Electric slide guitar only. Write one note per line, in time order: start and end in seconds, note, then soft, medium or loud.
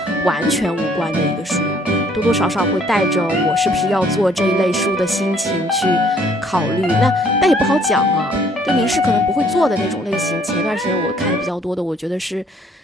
0.07 0.44 D5 medium
0.42 0.49 B4 medium
0.65 0.78 A4 medium
0.77 1.02 C#5 medium
1.01 1.35 D5 medium
1.50 1.84 D5 medium
1.85 2.07 D5 medium
2.09 2.21 B4 medium
2.22 2.55 D5 medium
2.58 2.80 D5 medium
2.81 2.93 E5 medium
2.93 3.30 D5 medium
3.30 3.95 F#5 medium
3.95 4.21 E5 medium
4.38 4.71 D5 medium
4.74 4.97 D5 medium
4.97 5.10 B4 medium
5.10 5.33 D5 medium
5.34 5.70 E5 loud
5.69 5.74 G5 loud
5.82 6.17 F#5 loud
6.17 6.83 E5 loud
6.83 6.88 F5 medium
6.89 7.22 F#5 medium
7.26 7.47 G5 loud
7.48 7.84 A5 loud
7.84 8.17 G5 loud
8.20 8.56 E5 loud
8.56 8.68 D5 medium
8.68 8.82 F#5 loud
8.82 8.91 F5 medium
8.92 9.96 F#5 loud
10.13 10.46 D5 loud
10.49 10.70 D5 medium
10.72 11.17 B4 medium
11.21 11.49 D5 medium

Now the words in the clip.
完全无关的一个书，多多少少会带着我是不是要做这一类书的心情去考虑。那但也不好讲啊，就明示可能不会做的那种类型。前段时间我看的比较多的，我觉得是